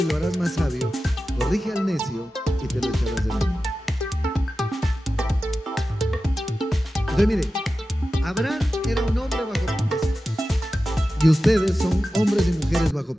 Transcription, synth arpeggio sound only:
0.23 0.26 A4 medium
0.57 0.59 G4 loud
0.81 0.84 A4 medium
1.17 1.19 G4 loud
1.41 1.44 A4 medium
1.76 1.78 E5 loud
1.99 2.02 A4 loud
2.35 2.38 C5 medium
2.47 2.50 A4 medium
2.83 2.85 G4 loud
3.06 3.09 A4 medium
3.41 3.43 G4 loud
3.65 3.68 A4 medium
4.01 4.03 G4 loud
4.24 4.27 A4 medium
4.59 4.61 G4 loud
4.83 4.86 A4 medium
5.19 5.21 G4 loud
5.42 5.45 A4 medium
5.77 5.79 G4 loud
6.01 6.04 A4 medium
6.37 6.39 G4 loud
6.61 6.63 A4 medium
6.95 6.97 G4 loud
7.19 7.22 A4 medium
7.55 7.57 G4 loud
7.79 7.82 A4 medium
8.13 8.15 G4 loud
8.37 8.40 A4 medium
8.73 8.75 G4 loud
8.97 9.00 A4 medium
9.32 9.36 E5 medium
9.55 9.60 B4 medium
9.68 9.71 E5 loud
9.91 9.96 A4 medium
10.02 10.06 A4 medium
10.38 10.43 E5 loud
10.62 10.65 A4 medium
10.97 11.02 E5 loud
11.21 11.24 A4 medium
11.57 11.61 E5 loud
11.80 11.83 A4 medium
12.15 12.20 E5 loud
12.39 12.42 A4 medium
12.75 12.79 E5 loud

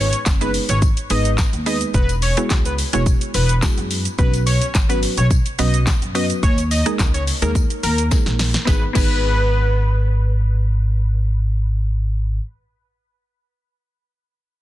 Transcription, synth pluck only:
0.00 0.12 G#3 medium
0.00 0.12 B3 medium
0.00 0.12 D#4 medium
0.00 0.12 G#4 medium
0.00 0.12 B4 medium
0.41 0.81 G#3 medium
0.41 0.81 B3 medium
0.41 0.81 D#4 medium
0.41 0.81 G#4 medium
0.41 0.81 B4 medium
1.10 1.43 G#3 medium
1.10 1.43 B3 medium
1.10 1.43 D#4 medium
1.10 1.44 G#4 medium
1.10 1.44 B4 medium
1.66 1.94 G#3 medium
1.66 1.94 B3 medium
1.66 1.94 D#4 medium
1.66 1.95 G#4 medium
1.66 1.95 B4 medium
2.37 2.70 G#3 medium
2.37 2.70 B3 medium
2.37 2.70 E4 medium
2.37 2.70 F#4 medium
2.37 2.70 G#4 loud
2.93 3.33 G#3 medium
2.93 3.34 B3 medium
2.93 3.34 E4 medium
2.93 3.34 F#4 medium
2.93 3.34 G#4 medium
3.62 3.96 G#3 medium
3.62 3.96 B3 medium
3.62 3.96 E4 medium
3.62 3.96 F#4 medium
3.62 3.96 G#4 medium
4.19 4.60 F#3 medium
4.19 4.60 B3 medium
4.19 4.60 C#4 medium
4.19 4.60 F#4 medium
4.19 4.61 B4 medium
4.89 5.30 F#3 medium
4.89 5.30 B3 medium
4.89 5.30 C#4 medium
4.89 5.30 F#4 medium
4.89 5.30 B4 medium
5.59 5.92 F#3 medium
5.59 5.92 B3 medium
5.59 5.92 C#4 medium
5.59 5.92 F#4 medium
5.59 5.92 B4 medium
6.15 6.43 F#3 medium
6.15 6.43 B3 medium
6.15 6.43 C#4 medium
6.15 6.43 F#4 medium
6.15 6.43 B4 loud
6.86 7.18 G#3 medium
6.86 7.18 A#3 medium
6.86 7.18 D#4 medium
6.86 7.18 G#4 medium
6.86 7.19 A#4 loud
7.42 7.82 G#3 medium
7.42 7.82 A#3 medium
7.42 7.82 D#4 medium
7.42 7.82 G#4 medium
7.42 7.82 A#4 medium
8.11 8.44 G#3 medium
8.11 8.44 A#3 medium
8.11 8.44 D#4 medium
8.11 8.44 G#4 medium
8.11 8.44 A#4 medium
8.65 8.82 B3 medium
8.65 8.83 D#4 medium
8.65 8.84 G#4 medium
8.69 8.85 B4 loud
8.93 12.37 B3 medium
8.93 12.37 D#4 medium
8.93 12.38 G#4 medium
8.97 12.39 B4 loud

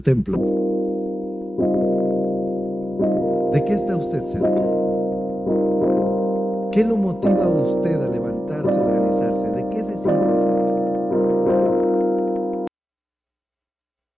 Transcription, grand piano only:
0.33 1.56 G3 medium
0.33 1.57 C4 medium
0.33 1.58 D#4 medium
0.38 1.58 F4 medium
0.38 1.59 A#4 medium
1.58 1.72 G3 medium
1.58 1.74 C4 medium
1.58 1.75 D#4 medium
1.58 1.76 F4 medium
1.58 1.76 D#5 loud
1.74 2.97 G3 medium
1.74 2.98 C4 medium
1.74 2.99 D#4 medium
1.79 2.99 F4 medium
1.79 3.00 A#4 medium
2.99 3.14 G3 medium
2.99 3.15 C4 medium
2.99 3.16 D#4 medium
2.99 3.17 F4 medium
2.99 3.17 D#5 loud
3.15 4.38 G3 medium
3.15 4.39 C4 medium
3.15 4.40 D#4 medium
3.20 4.41 F4 medium
3.20 4.41 A#4 medium
4.40 4.55 G3 medium
4.40 4.56 C4 medium
4.40 4.57 D#4 medium
4.40 4.58 F4 medium
4.40 4.58 D#5 loud
4.56 5.44 G3 medium
4.56 5.45 C4 medium
4.56 5.46 D#4 medium
4.61 5.47 F4 medium
4.61 5.48 A#4 medium
5.46 5.80 G3 medium
5.46 5.81 C4 medium
5.46 5.81 D#4 medium
5.46 5.81 F4 medium
5.46 5.82 A#4 medium
5.81 5.96 G3 medium
5.81 5.98 C4 medium
5.81 5.98 D#4 medium
5.81 5.99 F4 medium
5.81 5.99 C5 medium
5.98 7.21 G3 medium
5.98 7.21 C4 medium
5.98 7.22 D#4 medium
6.02 7.23 F4 medium
6.02 7.24 A#4 medium
7.23 7.38 G3 medium
7.23 7.39 C4 medium
7.23 7.40 D#4 medium
7.23 7.40 F4 medium
7.23 7.41 D5 loud
7.39 8.62 G3 medium
7.39 8.63 C4 medium
7.39 8.63 D#4 medium
7.44 8.64 F4 medium
7.44 8.65 A#4 medium
8.64 8.79 G3 medium
8.64 8.80 C4 medium
8.64 8.81 D#4 medium
8.64 8.81 F4 medium
8.64 8.82 D5 loud
8.80 10.03 G3 medium
8.80 10.04 C4 medium
8.80 10.05 D#4 medium
8.85 10.05 F4 medium
8.85 10.06 A#4 medium
10.05 10.19 G3 medium
10.05 10.21 C4 medium
10.05 10.22 D#4 medium
10.05 10.22 F4 medium
10.05 10.23 D5 loud
10.21 11.09 G3 medium
10.21 11.10 C4 medium
10.21 11.11 D#4 medium
10.26 11.11 F4 medium
10.26 11.12 A#4 medium
11.11 11.44 G3 medium
11.11 11.45 C4 medium
11.11 11.46 D#4 medium
11.11 11.46 F4 medium
11.11 11.46 A#4 medium
11.46 11.61 G3 medium
11.46 11.62 C4 medium
11.46 11.63 D#4 medium
11.46 11.64 F4 medium
11.46 11.64 C5 medium
11.62 12.68 G3 medium
11.62 12.68 C4 medium
11.62 12.68 D#4 medium
11.67 12.68 F4 medium
11.67 12.68 A#4 medium

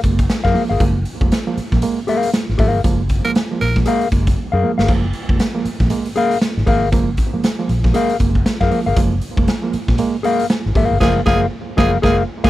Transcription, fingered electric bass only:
0.04 0.26 F#1 loud
0.45 0.54 F#2 medium
0.70 0.79 G1 medium
0.81 1.02 F#1 loud
1.21 1.30 F1 medium
1.57 muted fingered electric bass stroke medium
1.72 1.81 A#1 loud
2.49 2.58 G#1 medium
2.59 2.75 G#1 medium
2.75 2.83 G1 loud
2.85 3.20 F#1 loud
3.62 3.83 A#1 medium
4.12 4.34 F#1 medium
4.53 4.62 F#2 loud
4.79 4.89 G1 medium
4.89 5.11 F#1 loud
5.29 5.38 F1 medium
5.65 muted fingered electric bass stroke soft
5.80 5.89 A#1 loud
6.57 6.66 G#1 medium
6.67 6.83 G#1 medium
6.83 6.93 G1 medium
6.93 7.15 F#1 loud
7.34 muted fingered electric bass stroke soft
7.69 7.91 A#1 medium
8.20 8.42 F#1 loud
8.61 8.70 F#2 loud
8.87 8.95 G1 medium
8.97 9.19 F#1 loud
9.38 9.47 F1 medium
9.74 muted fingered electric bass stroke soft
9.88 9.97 A#1 medium
10.66 10.75 G#1 loud
10.75 10.89 G#1 medium
10.91 11.00 G1 medium
11.01 11.19 F#1 loud
11.27 11.45 F#1 loud
11.78 11.96 F#1 loud
12.04 12.22 F#1 medium
12.44 12.50 F#1 loud

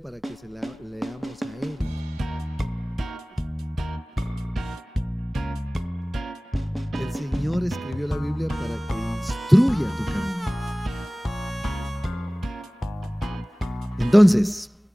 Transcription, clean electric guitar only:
2.19 2.36 A#3 medium
2.19 2.36 D#4 medium
2.19 2.37 F#4 medium
2.19 2.37 A#4 medium
2.99 3.15 A#3 medium
2.99 3.15 D#4 medium
2.99 3.16 F#4 medium
2.99 3.16 A#4 medium
3.78 3.94 A#3 medium
3.78 3.94 D#4 medium
3.78 3.95 F#4 medium
3.78 3.95 A#4 medium
4.56 4.73 A#3 loud
4.56 4.73 D#4 medium
4.56 4.73 F#4 loud
4.56 4.74 A#4 loud
5.35 5.51 A#3 medium
5.35 5.52 C#4 medium
5.35 5.52 F4 medium
5.35 5.52 A#4 loud
6.14 6.30 A#3 medium
6.14 6.31 C#4 medium
6.14 6.31 F4 medium
6.14 6.31 A#4 medium
6.93 7.09 B3 medium
6.93 7.09 D#4 medium
6.93 7.10 G#4 medium
6.93 7.10 B4 loud
7.71 7.88 B3 medium
7.71 7.88 D#4 medium
7.71 7.88 G#4 medium
7.71 7.89 B4 loud
8.50 8.66 A#3 medium
8.50 8.67 D#4 medium
8.50 8.67 F#4 medium
8.50 8.67 A#4 medium
9.29 9.45 A#3 medium
9.29 9.45 D#4 medium
9.29 9.46 F#4 medium
9.29 9.46 A#4 medium
9.49 muted clean electric guitar stroke soft
9.89 muted clean electric guitar stroke soft
10.07 10.24 A#3 medium
10.07 10.24 D#4 medium
10.07 10.24 F#4 medium
10.07 10.25 A#4 medium
10.86 11.02 A#3 medium
10.86 11.03 D#4 loud
10.86 11.03 F#4 medium
10.86 11.03 A#4 medium
11.64 11.81 A#3 medium
11.64 11.81 C#4 medium
11.64 11.81 F4 medium
11.64 11.82 A#4 medium
12.43 12.60 A#3 medium
12.43 12.60 C#4 medium
12.43 12.60 F4 medium
12.43 12.61 A#4 medium
12.64 muted clean electric guitar stroke soft
13.03 muted clean electric guitar stroke soft
13.22 13.38 B3 medium
13.22 13.38 D#4 medium
13.22 13.39 G#4 medium
13.22 13.39 B4 medium
14.01 14.17 B3 medium
14.01 14.17 D#4 medium
14.01 14.18 G#4 medium
14.01 14.18 B4 loud

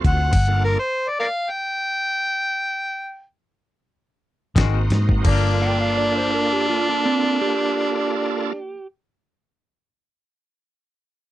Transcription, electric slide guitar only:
5.62 5.80 G5 medium
5.81 5.96 F5 medium
5.98 6.16 D5 medium
6.18 6.32 C5 medium
6.34 6.52 A#4 medium
6.52 6.67 G4 medium
6.70 6.87 F4 medium
6.89 7.03 D4 medium
7.05 7.38 C4 medium
7.41 8.86 G4 medium

